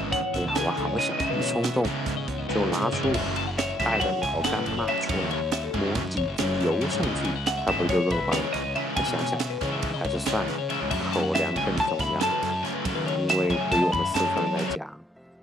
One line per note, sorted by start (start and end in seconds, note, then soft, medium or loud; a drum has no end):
0.00 0.10 G#1 loud
0.00 0.20 C#3 medium
0.00 0.19 E3 medium
0.00 1.40 E3 medium
0.00 0.19 G#3 medium
0.00 0.34 B3 medium
0.00 0.19 C#4 loud
0.00 0.55 E4 medium
0.00 0.12 D#5 medium
0.11 0.99 G#2 medium
0.11 0.22 C#5 medium
0.11 0.48 F#5 loud
0.11 kick loud
0.11 closed hi-hat loud
0.23 0.34 C#5 medium
0.34 0.44 G#1 medium
0.34 1.19 B3 medium
0.34 0.56 E5 medium
0.34 kick medium
0.34 snare soft
0.34 closed hi-hat medium
0.46 0.64 C#2 medium
0.46 0.55 A5 medium
0.55 0.84 C#3 medium
0.55 0.84 E3 medium
0.55 0.85 G#3 loud
0.55 0.85 C#4 medium
0.55 1.18 D#4 medium
0.55 0.65 A4 medium
0.55 1.00 G#5 loud
0.55 snare loud
0.55 closed hi-hat medium
0.66 0.77 B4 medium
0.77 0.97 C#2 medium
0.77 1.19 G#4 medium
0.77 0.87 A4 medium
0.77 closed hi-hat medium
0.87 1.09 C#5 medium
0.97 1.17 C#3 medium
0.97 1.19 C#3 medium
0.97 1.19 E3 medium
0.97 1.20 G#3 medium
0.97 1.20 C#4 medium
0.97 1.18 D#5 medium
0.97 snare soft
0.97 closed hi-hat medium
1.09 1.20 B4 medium
1.19 1.42 C#3 medium
1.19 1.48 C#3 medium
1.19 1.30 C#3 loud
1.19 1.49 E3 medium
1.19 1.49 G#3 medium
1.19 1.49 C#4 medium
1.19 1.30 G#4 medium
1.19 2.67 E5 medium
1.19 kick loud
1.19 closed hi-hat loud
1.30 1.79 B2 medium
1.30 1.42 B4 medium
1.41 1.84 E3 medium
1.41 1.63 C#5 medium
1.41 closed hi-hat medium
1.63 2.27 B3 medium
1.63 1.74 E5 medium
1.63 snare loud
1.63 closed hi-hat loud
1.74 1.85 A4 medium
1.85 2.23 C#3 medium
1.85 2.14 C#3 medium
1.85 5.09 E3 medium
1.85 2.14 E3 medium
1.85 2.14 G#3 medium
1.85 2.13 C#4 medium
1.85 1.96 C#5 medium
1.85 kick medium
1.85 snare soft
1.85 closed hi-hat medium
1.96 2.17 E5 medium
2.06 2.94 G#2 medium
2.06 kick loud
2.06 snare soft
2.06 closed hi-hat loud
2.17 2.28 D#5 medium
2.28 2.47 C#2 medium
2.28 3.13 B3 medium
2.28 2.38 C#5 medium
2.28 kick medium
2.28 closed hi-hat medium
2.38 2.50 D#5 medium
2.49 2.69 C#2 loud
2.49 2.78 C#3 medium
2.49 2.78 E3 medium
2.49 2.78 G#3 medium
2.49 2.78 C#4 medium
2.49 3.13 E4 medium
2.49 2.71 B4 medium
2.49 high tom medium
2.71 3.00 C#3 medium
2.71 2.82 G#4 medium
2.71 3.13 G#4 medium
2.71 snare medium
2.82 2.92 C#5 medium
2.82 mid tom medium
2.92 3.12 C#3 medium
2.92 3.13 C#3 medium
2.92 3.15 E3 medium
2.92 3.15 G#3 medium
2.92 3.15 C#4 medium
2.92 3.03 E5 medium
2.92 floor tom medium
3.03 3.14 G#1 medium
3.03 3.14 C#5 medium
3.03 floor tom medium
3.14 3.24 F#1 loud
3.14 3.43 C#3 medium
3.14 3.43 F#3 medium
3.14 3.43 A3 loud
3.14 3.44 C#4 loud
3.14 3.36 E5 medium
3.14 kick loud
3.14 crash loud
3.25 3.73 F#1 medium
3.36 3.47 A5 medium
3.36 ride medium
3.47 3.58 F#5 medium
3.58 3.79 C#5 medium
3.58 3.68 E5 medium
3.58 snare loud
3.58 ride loud
3.69 3.91 E5 medium
3.80 3.99 C#2 loud
3.80 4.08 C#3 medium
3.80 4.08 F#3 medium
3.80 4.08 A3 medium
3.80 4.08 C#4 loud
3.80 4.02 E5 medium
3.80 kick medium
3.80 snare soft
3.80 ride medium
3.91 4.01 D#5 medium
4.00 4.12 C#5 medium
4.00 4.21 F#5 loud
4.00 kick loud
4.00 ride loud
4.13 4.24 C#5 medium
4.22 4.33 C#2 medium
4.22 4.45 E5 medium
4.22 4.44 G#5 loud
4.22 kick medium
4.22 snare soft
4.22 ride medium
4.33 4.53 F#1 medium
4.44 4.73 C#3 medium
4.44 4.73 F#3 loud
4.44 4.73 A3 medium
4.44 4.73 C#4 medium
4.44 4.56 A4 medium
4.44 4.89 F#5 loud
4.44 snare loud
4.44 ride loud
4.56 4.67 B4 medium
4.66 4.85 F#1 medium
4.66 4.77 A4 medium
4.66 ride medium
4.78 5.00 C#5 medium
4.88 5.08 C#3 medium
4.88 5.09 F#3 medium
4.88 5.09 A3 loud
4.88 5.10 C#4 medium
4.88 5.09 E5 medium
4.88 ride medium
5.00 5.10 B4 medium
5.09 5.19 F#2 loud
5.09 5.37 C#3 medium
5.09 5.38 F#3 medium
5.09 5.38 A3 medium
5.09 5.38 C#4 loud
5.09 5.20 A4 medium
5.09 5.70 C#5 medium
5.09 kick loud
5.09 ride loud
5.20 5.68 D#2 medium
5.20 5.31 B4 medium
5.31 5.52 C#5 medium
5.31 ride medium
5.52 5.63 E5 medium
5.52 snare loud
5.52 ride loud
5.64 5.74 A4 medium
5.74 6.12 F#2 medium
5.74 6.03 C#3 medium
5.74 6.02 F#3 medium
5.74 6.02 A3 medium
5.74 6.02 C#4 loud
5.74 5.85 C#5 medium
5.74 kick medium
5.74 ride medium
5.85 6.07 E5 medium
5.95 kick loud
5.95 snare soft
5.95 ride loud
6.07 6.17 D#5 medium
6.17 6.36 F#1 medium
6.17 6.28 C#5 medium
6.17 kick medium
6.17 ride medium
6.28 6.39 E5 medium
6.38 6.58 F#1 loud
6.38 6.67 C#3 medium
6.38 6.67 F#3 medium
6.38 6.67 A3 loud
6.38 6.67 C#4 loud
6.38 6.60 C#5 medium
6.38 snare loud
6.38 ride loud
6.60 6.89 F#2 medium
6.60 6.71 A4 medium
6.60 snare soft
6.60 ride medium
6.71 6.82 C#5 medium
6.81 7.01 C#3 medium
6.81 7.03 F#3 medium
6.81 7.03 A3 loud
6.81 7.02 C#4 loud
6.81 6.91 E5 medium
6.81 ride medium
6.92 7.03 G#2 medium
6.92 7.03 C#5 medium
7.03 7.13 C#2 loud
7.03 7.31 C#3 medium
7.03 7.31 E3 loud
7.03 7.31 G#3 medium
7.03 7.31 C#4 loud
7.03 7.24 D#5 medium
7.03 kick loud
7.03 ride loud
7.15 7.62 C#2 loud
7.25 7.35 G#5 medium
7.25 ride medium
7.36 7.47 F#5 medium
7.46 7.56 E5 medium
7.46 7.69 F#5 loud
7.46 snare loud
7.46 ride loud
7.57 7.79 E5 medium
7.67 7.87 G#1 loud
7.67 7.96 C#3 medium
7.67 7.96 E3 medium
7.67 7.96 G#3 medium
7.67 7.96 C#4 loud
7.67 7.90 E5 medium
7.67 kick medium
7.67 ride medium
7.79 7.89 D#5 medium
7.89 7.99 C#5 medium
7.89 8.10 C#5 loud
7.89 kick loud
7.89 snare soft
7.89 ride loud
8.00 8.10 C#5 medium
8.10 8.20 G#1 loud
8.10 8.33 B4 loud
8.10 8.32 E5 medium
8.10 kick medium
8.10 ride medium
8.21 8.40 C#2 medium
8.32 8.60 C#3 medium
8.32 8.60 E3 medium
8.32 8.61 G#3 medium
8.32 8.61 C#4 medium
8.32 8.42 B4 medium
8.32 8.38 C#5 medium
8.32 snare loud
8.32 ride loud
8.43 8.53 C#5 medium
8.53 8.73 C#2 medium
8.53 8.64 B4 medium
8.53 8.75 D#5 medium
8.53 snare soft
8.53 ride medium
8.64 8.86 C#5 medium
8.76 8.96 C#3 medium
8.76 8.96 E3 medium
8.76 8.97 G#3 loud
8.76 8.97 C#4 loud
8.76 8.81 E5 loud
8.76 ride medium
8.86 8.96 B4 medium
8.96 9.25 C#3 medium
8.96 9.07 C#3 loud
8.96 9.25 E3 medium
8.96 9.26 G#3 loud
8.96 9.26 C#4 loud
8.96 9.07 G#4 medium
8.96 9.42 G#5 loud
8.96 kick loud
8.96 ride loud
9.07 9.55 B2 medium
9.07 9.18 B4 medium
9.18 9.39 C#5 medium
9.18 snare soft
9.18 ride medium
9.39 9.51 E5 medium
9.39 snare loud
9.39 ride loud
9.50 9.61 B4 medium
9.61 10.00 C#3 medium
9.61 9.90 C#3 medium
9.61 9.90 E3 medium
9.61 9.90 G#3 loud
9.61 9.89 C#4 medium
9.61 9.72 C#5 medium
9.61 kick medium
9.61 snare soft
9.61 ride medium
9.72 9.94 E5 medium
9.82 kick loud
9.82 ride loud
9.94 10.05 D#5 medium
10.04 10.24 C#2 medium
10.04 10.15 C#5 medium
10.04 kick medium
10.04 ride medium
10.15 10.26 E5 medium
10.26 10.45 C#2 loud
10.26 10.54 C#3 medium
10.26 10.55 E3 medium
10.26 10.55 G#3 loud
10.26 10.55 C#4 medium
10.26 10.48 C#5 medium
10.26 snare loud
10.26 ride medium
10.48 10.77 C#3 medium
10.48 10.58 B4 medium
10.48 snare soft
10.48 ride medium
10.58 10.69 C#5 medium
10.70 10.90 C#3 medium
10.70 10.91 E3 medium
10.70 10.91 G#3 medium
10.70 10.91 C#4 medium
10.70 10.80 E5 medium
10.70 ride medium
10.80 10.90 C#2 medium
10.80 10.90 C#5 medium
10.91 11.01 F#2 loud
10.91 11.19 C#3 loud
10.91 11.19 F#3 loud
10.91 11.19 A3 loud
10.91 11.20 C#4 loud
10.91 11.12 E5 medium
10.91 kick loud
10.91 crash loud
11.03 11.50 F#2 medium
11.12 11.23 A5 medium
11.12 snare soft
11.12 ride medium
11.23 11.34 F#5 medium
11.35 11.45 E5 medium
11.35 11.55 E5 medium
11.35 snare loud
11.35 ride medium
11.46 11.66 E5 medium
11.56 11.75 C#2 loud
11.56 11.84 C#3 medium
11.56 11.84 F#3 medium
11.56 11.84 A3 medium
11.56 11.84 C#4 loud
11.56 11.63 G#5 medium
11.56 kick medium
11.56 ride medium
11.66 11.77 D#5 medium
11.77 11.87 C#5 medium
11.77 11.99 A5 loud
11.77 kick loud
11.77 snare soft
11.77 ride loud
11.88 11.99 C#5 medium
11.99 12.09 C#2 medium
11.99 12.20 E5 medium
11.99 12.22 B5 loud
11.99 kick medium
11.99 snare soft
11.99 ride medium
12.10 12.29 F#2 medium
12.20 12.48 C#3 medium
12.20 12.49 F#3 loud
12.20 12.49 A3 medium
12.20 12.49 C#4 medium
12.20 12.30 A4 medium
12.20 12.62 A5 medium
12.20 snare loud
12.20 ride loud
12.31 12.42 B4 medium
12.42 12.61 F#2 medium
12.42 12.52 A4 medium
12.42 snare soft
12.42 ride medium
12.52 12.74 C#5 medium
12.63 12.83 C#3 medium
12.63 12.84 F#3 loud
12.63 12.85 A3 loud
12.63 12.85 C#4 loud
12.63 snare soft
12.63 ride medium
12.74 12.85 B4 medium
12.85 13.13 C#3 medium
12.85 13.13 F#3 medium
12.85 12.95 F#3 loud
12.85 13.14 A3 medium
12.85 13.14 C#4 loud
12.85 12.95 A4 medium
12.85 kick loud
12.85 ride loud
12.95 13.44 D#3 medium
12.95 13.06 B4 medium
13.06 13.29 C#5 medium
13.06 ride medium
13.29 13.39 E5 medium
13.29 13.51 E5 medium
13.29 snare loud
13.29 ride loud
13.39 13.50 A4 medium
13.50 13.79 C#3 medium
13.50 13.88 F#3 medium
13.50 13.79 F#3 medium
13.50 13.78 A3 medium
13.50 13.78 C#4 loud
13.50 13.61 C#5 medium
13.50 13.71 G#5 medium
13.50 kick medium
13.50 ride medium
13.61 13.82 E5 medium
13.72 13.92 A5 loud
13.72 kick loud
13.72 snare soft
13.72 ride loud
13.82 13.93 D#5 medium
13.92 14.12 F#2 medium
13.92 14.03 C#5 medium
13.92 14.14 B5 loud
13.92 kick medium
13.92 ride medium
14.03 14.14 E5 medium
14.14 14.34 F#2 loud
14.14 14.43 C#3 medium
14.14 14.43 F#3 medium
14.14 14.43 A3 medium
14.14 14.43 C#4 medium
14.14 14.36 C#5 medium
14.14 14.55 A5 medium
14.14 snare loud
14.14 ride loud
14.36 14.65 F#3 medium
14.36 14.47 A4 medium
14.36 ride medium
14.47 14.57 C#5 medium
14.57 14.75 C#3 loud
14.57 14.75 F#3 loud
14.57 14.75 A3 loud
14.57 14.75 C#4 loud
14.57 14.68 E5 medium
14.57 snare soft
14.57 ride medium
14.68 14.75 C#2 medium
14.68 14.75 C#5 medium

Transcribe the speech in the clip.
哎呀，我好想一冲动就拿出我带的老干妈出来抹几滴油上去，它不是就润滑了吗？那想想呢，还是算了，口粮更重要。因为对于我们四川人来讲，